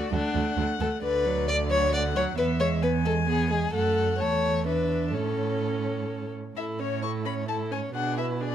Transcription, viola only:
0, 0, Header, 1, 2, 480
1, 0, Start_track
1, 0, Key_signature, 3, "major"
1, 0, Tempo, 451128
1, 1099, Time_signature, 3, 2, 24, 8
1, 3976, Tempo, 471328
1, 6856, Tempo, 460829
1, 8919, End_track
2, 0, Start_track
2, 0, Title_t, "Viola"
2, 0, Program_c, 0, 41
2, 0, Note_on_c, 0, 57, 45
2, 132, Note_off_c, 0, 57, 0
2, 139, Note_on_c, 0, 57, 45
2, 368, Note_off_c, 0, 57, 0
2, 375, Note_on_c, 0, 57, 48
2, 606, Note_off_c, 0, 57, 0
2, 613, Note_on_c, 0, 57, 47
2, 851, Note_off_c, 0, 57, 0
2, 859, Note_on_c, 0, 57, 43
2, 1092, Note_off_c, 0, 57, 0
2, 1098, Note_on_c, 0, 50, 49
2, 1338, Note_on_c, 0, 54, 48
2, 1354, Note_off_c, 0, 50, 0
2, 1574, Note_on_c, 0, 50, 42
2, 1590, Note_off_c, 0, 54, 0
2, 1810, Note_on_c, 0, 54, 46
2, 1826, Note_off_c, 0, 50, 0
2, 2045, Note_off_c, 0, 54, 0
2, 2051, Note_on_c, 0, 50, 44
2, 2293, Note_on_c, 0, 54, 43
2, 2309, Note_off_c, 0, 50, 0
2, 2522, Note_off_c, 0, 54, 0
2, 2528, Note_on_c, 0, 59, 49
2, 2765, Note_on_c, 0, 56, 43
2, 2781, Note_off_c, 0, 59, 0
2, 3013, Note_on_c, 0, 59, 42
2, 3029, Note_off_c, 0, 56, 0
2, 3251, Note_on_c, 0, 56, 46
2, 3267, Note_off_c, 0, 59, 0
2, 3483, Note_off_c, 0, 56, 0
2, 3489, Note_on_c, 0, 59, 48
2, 3731, Note_on_c, 0, 56, 41
2, 3747, Note_off_c, 0, 59, 0
2, 3968, Note_off_c, 0, 56, 0
2, 3975, Note_on_c, 0, 57, 49
2, 4411, Note_off_c, 0, 57, 0
2, 4437, Note_on_c, 0, 57, 43
2, 4914, Note_on_c, 0, 62, 39
2, 4929, Note_off_c, 0, 57, 0
2, 5403, Note_on_c, 0, 61, 39
2, 5418, Note_off_c, 0, 62, 0
2, 6649, Note_off_c, 0, 61, 0
2, 6855, Note_on_c, 0, 64, 38
2, 7099, Note_on_c, 0, 61, 39
2, 7115, Note_off_c, 0, 64, 0
2, 7336, Note_on_c, 0, 64, 33
2, 7351, Note_off_c, 0, 61, 0
2, 7576, Note_on_c, 0, 61, 35
2, 7591, Note_off_c, 0, 64, 0
2, 7808, Note_off_c, 0, 61, 0
2, 7814, Note_on_c, 0, 64, 34
2, 8056, Note_on_c, 0, 61, 37
2, 8072, Note_off_c, 0, 64, 0
2, 8293, Note_off_c, 0, 61, 0
2, 8299, Note_on_c, 0, 62, 38
2, 8540, Note_on_c, 0, 64, 36
2, 8556, Note_off_c, 0, 62, 0
2, 8780, Note_on_c, 0, 62, 33
2, 8796, Note_off_c, 0, 64, 0
2, 8919, Note_off_c, 0, 62, 0
2, 8919, End_track
0, 0, End_of_file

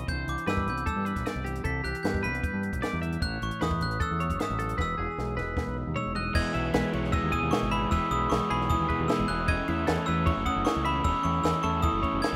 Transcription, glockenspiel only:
0, 0, Header, 1, 2, 480
1, 0, Start_track
1, 0, Key_signature, 4, "major"
1, 0, Tempo, 391901
1, 98, Time_signature, 4, 2, 24, 8
1, 15131, End_track
2, 0, Start_track
2, 0, Title_t, "Glockenspiel"
2, 0, Program_c, 0, 9
2, 107, Note_on_c, 0, 91, 95
2, 350, Note_off_c, 0, 91, 0
2, 357, Note_on_c, 0, 86, 82
2, 595, Note_off_c, 0, 86, 0
2, 607, Note_on_c, 0, 88, 82
2, 817, Note_off_c, 0, 88, 0
2, 854, Note_on_c, 0, 91, 79
2, 1083, Note_off_c, 0, 91, 0
2, 1085, Note_on_c, 0, 88, 70
2, 1296, Note_off_c, 0, 88, 0
2, 2025, Note_on_c, 0, 95, 90
2, 2260, Note_on_c, 0, 90, 82
2, 2270, Note_off_c, 0, 95, 0
2, 2487, Note_on_c, 0, 91, 79
2, 2507, Note_off_c, 0, 90, 0
2, 2716, Note_off_c, 0, 91, 0
2, 2745, Note_on_c, 0, 95, 78
2, 2987, Note_on_c, 0, 91, 75
2, 2989, Note_off_c, 0, 95, 0
2, 3093, Note_off_c, 0, 91, 0
2, 3948, Note_on_c, 0, 90, 97
2, 4168, Note_off_c, 0, 90, 0
2, 4202, Note_on_c, 0, 85, 80
2, 4305, Note_off_c, 0, 85, 0
2, 4440, Note_on_c, 0, 87, 89
2, 4678, Note_off_c, 0, 87, 0
2, 4685, Note_on_c, 0, 90, 89
2, 4788, Note_off_c, 0, 90, 0
2, 4925, Note_on_c, 0, 88, 88
2, 5407, Note_off_c, 0, 88, 0
2, 5415, Note_on_c, 0, 87, 74
2, 5892, Note_off_c, 0, 87, 0
2, 5900, Note_on_c, 0, 88, 82
2, 7272, Note_off_c, 0, 88, 0
2, 7312, Note_on_c, 0, 88, 74
2, 7545, Note_on_c, 0, 90, 79
2, 7554, Note_off_c, 0, 88, 0
2, 7652, Note_off_c, 0, 90, 0
2, 7777, Note_on_c, 0, 92, 99
2, 8727, Note_on_c, 0, 88, 88
2, 8767, Note_off_c, 0, 92, 0
2, 8956, Note_off_c, 0, 88, 0
2, 8969, Note_on_c, 0, 87, 83
2, 9198, Note_on_c, 0, 85, 84
2, 9221, Note_off_c, 0, 87, 0
2, 9449, Note_on_c, 0, 83, 87
2, 9456, Note_off_c, 0, 85, 0
2, 9690, Note_on_c, 0, 88, 102
2, 9701, Note_off_c, 0, 83, 0
2, 9917, Note_off_c, 0, 88, 0
2, 9935, Note_on_c, 0, 87, 94
2, 10162, Note_on_c, 0, 85, 86
2, 10184, Note_off_c, 0, 87, 0
2, 10392, Note_off_c, 0, 85, 0
2, 10419, Note_on_c, 0, 83, 79
2, 10642, Note_off_c, 0, 83, 0
2, 10651, Note_on_c, 0, 87, 93
2, 11123, Note_on_c, 0, 88, 84
2, 11148, Note_off_c, 0, 87, 0
2, 11353, Note_off_c, 0, 88, 0
2, 11367, Note_on_c, 0, 90, 101
2, 11612, Note_on_c, 0, 92, 110
2, 11619, Note_off_c, 0, 90, 0
2, 12285, Note_off_c, 0, 92, 0
2, 12323, Note_on_c, 0, 88, 90
2, 12812, Note_on_c, 0, 87, 98
2, 12824, Note_off_c, 0, 88, 0
2, 13041, Note_on_c, 0, 85, 90
2, 13061, Note_off_c, 0, 87, 0
2, 13294, Note_on_c, 0, 83, 92
2, 13296, Note_off_c, 0, 85, 0
2, 13527, Note_on_c, 0, 88, 105
2, 13542, Note_off_c, 0, 83, 0
2, 13760, Note_on_c, 0, 85, 83
2, 13779, Note_off_c, 0, 88, 0
2, 14005, Note_on_c, 0, 88, 93
2, 14015, Note_off_c, 0, 85, 0
2, 14115, Note_off_c, 0, 88, 0
2, 14244, Note_on_c, 0, 85, 87
2, 14483, Note_on_c, 0, 87, 100
2, 14497, Note_off_c, 0, 85, 0
2, 14968, Note_on_c, 0, 92, 92
2, 14983, Note_off_c, 0, 87, 0
2, 15131, Note_off_c, 0, 92, 0
2, 15131, End_track
0, 0, End_of_file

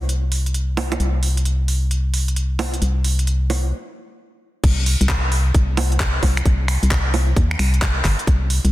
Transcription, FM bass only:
0, 0, Header, 1, 2, 480
1, 0, Start_track
1, 0, Key_signature, -3, "minor"
1, 0, Tempo, 454545
1, 1057, Time_signature, 4, 2, 24, 8
1, 9205, End_track
2, 0, Start_track
2, 0, Title_t, "FM bass"
2, 0, Program_c, 0, 39
2, 0, Note_on_c, 0, 36, 88
2, 1039, Note_off_c, 0, 36, 0
2, 1055, Note_on_c, 0, 36, 86
2, 2959, Note_off_c, 0, 36, 0
2, 2975, Note_on_c, 0, 36, 89
2, 3936, Note_off_c, 0, 36, 0
2, 4895, Note_on_c, 0, 36, 97
2, 5235, Note_off_c, 0, 36, 0
2, 5289, Note_on_c, 0, 36, 101
2, 5826, Note_off_c, 0, 36, 0
2, 5856, Note_on_c, 0, 36, 92
2, 6546, Note_off_c, 0, 36, 0
2, 6576, Note_on_c, 0, 36, 85
2, 6778, Note_off_c, 0, 36, 0
2, 6816, Note_on_c, 0, 36, 103
2, 7156, Note_off_c, 0, 36, 0
2, 7210, Note_on_c, 0, 36, 102
2, 7746, Note_off_c, 0, 36, 0
2, 7777, Note_on_c, 0, 39, 82
2, 7979, Note_off_c, 0, 39, 0
2, 8017, Note_on_c, 0, 36, 87
2, 8466, Note_off_c, 0, 36, 0
2, 8497, Note_on_c, 0, 31, 102
2, 8617, Note_off_c, 0, 31, 0
2, 8737, Note_on_c, 0, 36, 102
2, 9076, Note_off_c, 0, 36, 0
2, 9130, Note_on_c, 0, 36, 95
2, 9205, Note_off_c, 0, 36, 0
2, 9205, End_track
0, 0, End_of_file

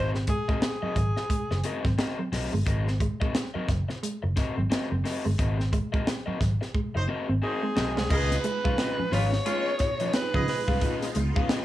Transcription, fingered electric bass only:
0, 0, Header, 1, 3, 480
1, 0, Start_track
1, 0, Tempo, 679502
1, 1883, Time_signature, 4, 2, 24, 8
1, 8225, End_track
2, 0, Start_track
2, 0, Title_t, "Fingered electric bass"
2, 0, Program_c, 0, 33
2, 0, Note_on_c, 0, 32, 102
2, 239, Note_off_c, 0, 32, 0
2, 677, Note_on_c, 0, 32, 80
2, 783, Note_off_c, 0, 32, 0
2, 1064, Note_on_c, 0, 30, 81
2, 1135, Note_off_c, 0, 30, 0
2, 1305, Note_on_c, 0, 32, 75
2, 1375, Note_off_c, 0, 32, 0
2, 1641, Note_on_c, 0, 35, 81
2, 1747, Note_off_c, 0, 35, 0
2, 1788, Note_on_c, 0, 31, 70
2, 1857, Note_off_c, 0, 31, 0
2, 1883, Note_on_c, 0, 32, 118
2, 2163, Note_off_c, 0, 32, 0
2, 2604, Note_on_c, 0, 30, 86
2, 2709, Note_off_c, 0, 30, 0
2, 2991, Note_on_c, 0, 30, 81
2, 3060, Note_off_c, 0, 30, 0
2, 3233, Note_on_c, 0, 32, 82
2, 3301, Note_off_c, 0, 32, 0
2, 3473, Note_on_c, 0, 30, 92
2, 3541, Note_off_c, 0, 30, 0
2, 3714, Note_on_c, 0, 31, 81
2, 3782, Note_off_c, 0, 31, 0
2, 3807, Note_on_c, 0, 32, 112
2, 4086, Note_off_c, 0, 32, 0
2, 4526, Note_on_c, 0, 32, 88
2, 4631, Note_off_c, 0, 32, 0
2, 4912, Note_on_c, 0, 30, 82
2, 4981, Note_off_c, 0, 30, 0
2, 5151, Note_on_c, 0, 32, 85
2, 5221, Note_off_c, 0, 32, 0
2, 5489, Note_on_c, 0, 35, 90
2, 5631, Note_off_c, 0, 35, 0
2, 5631, Note_on_c, 0, 36, 75
2, 5700, Note_off_c, 0, 36, 0
2, 5725, Note_on_c, 0, 37, 119
2, 5900, Note_off_c, 0, 37, 0
2, 6110, Note_on_c, 0, 35, 90
2, 6180, Note_off_c, 0, 35, 0
2, 6442, Note_on_c, 0, 32, 101
2, 6617, Note_off_c, 0, 32, 0
2, 7307, Note_on_c, 0, 49, 107
2, 7377, Note_off_c, 0, 49, 0
2, 7544, Note_on_c, 0, 36, 92
2, 7615, Note_off_c, 0, 36, 0
2, 7882, Note_on_c, 0, 37, 91
2, 7987, Note_off_c, 0, 37, 0
2, 8225, End_track
3, 0, Start_track
3, 0, Title_t, "Muted fingered electric bass strokes"
3, 584, Note_on_c, 9, 29, 43
3, 655, Note_off_c, 9, 29, 0
3, 2508, Note_on_c, 9, 29, 48
3, 2579, Note_off_c, 9, 29, 0
3, 4431, Note_on_c, 9, 29, 47
3, 4502, Note_off_c, 9, 29, 0
3, 6350, Note_on_c, 9, 29, 48
3, 6420, Note_off_c, 9, 29, 0
3, 8225, End_track
0, 0, End_of_file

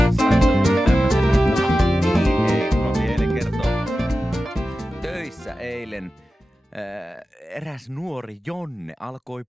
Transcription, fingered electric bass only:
0, 0, Header, 1, 2, 480
1, 0, Start_track
1, 0, Tempo, 461184
1, 1869, Time_signature, 4, 2, 24, 8
1, 9399, End_track
2, 0, Start_track
2, 0, Title_t, "Fingered electric bass"
2, 0, Program_c, 0, 33
2, 0, Note_on_c, 0, 34, 91
2, 155, Note_off_c, 0, 34, 0
2, 317, Note_on_c, 0, 34, 75
2, 411, Note_off_c, 0, 34, 0
2, 563, Note_on_c, 0, 43, 71
2, 760, Note_off_c, 0, 43, 0
2, 912, Note_on_c, 0, 36, 104
2, 1109, Note_off_c, 0, 36, 0
2, 1150, Note_on_c, 0, 36, 79
2, 1515, Note_on_c, 0, 45, 75
2, 1531, Note_off_c, 0, 36, 0
2, 1608, Note_off_c, 0, 45, 0
2, 1760, Note_on_c, 0, 40, 72
2, 1851, Note_off_c, 0, 40, 0
2, 1869, Note_on_c, 0, 41, 88
2, 2172, Note_off_c, 0, 41, 0
2, 2226, Note_on_c, 0, 41, 82
2, 2322, Note_off_c, 0, 41, 0
2, 2479, Note_on_c, 0, 45, 94
2, 2675, Note_off_c, 0, 45, 0
2, 2832, Note_on_c, 0, 36, 98
2, 3224, Note_off_c, 0, 36, 0
2, 3305, Note_on_c, 0, 39, 76
2, 3502, Note_off_c, 0, 39, 0
2, 3550, Note_on_c, 0, 33, 74
2, 3745, Note_off_c, 0, 33, 0
2, 3788, Note_on_c, 0, 34, 81
2, 3983, Note_off_c, 0, 34, 0
2, 4154, Note_on_c, 0, 34, 74
2, 4245, Note_off_c, 0, 34, 0
2, 4393, Note_on_c, 0, 34, 75
2, 4590, Note_off_c, 0, 34, 0
2, 4749, Note_on_c, 0, 36, 101
2, 4944, Note_off_c, 0, 36, 0
2, 4966, Note_on_c, 0, 36, 72
2, 5341, Note_on_c, 0, 45, 68
2, 5357, Note_off_c, 0, 36, 0
2, 5437, Note_off_c, 0, 45, 0
2, 5586, Note_on_c, 0, 40, 69
2, 5680, Note_off_c, 0, 40, 0
2, 5701, Note_on_c, 0, 41, 86
2, 6006, Note_off_c, 0, 41, 0
2, 6079, Note_on_c, 0, 41, 69
2, 6168, Note_off_c, 0, 41, 0
2, 6317, Note_on_c, 0, 38, 84
2, 6513, Note_off_c, 0, 38, 0
2, 6672, Note_on_c, 0, 36, 98
2, 7066, Note_off_c, 0, 36, 0
2, 7152, Note_on_c, 0, 39, 73
2, 7348, Note_off_c, 0, 39, 0
2, 7387, Note_on_c, 0, 33, 70
2, 7586, Note_off_c, 0, 33, 0
2, 9399, End_track
0, 0, End_of_file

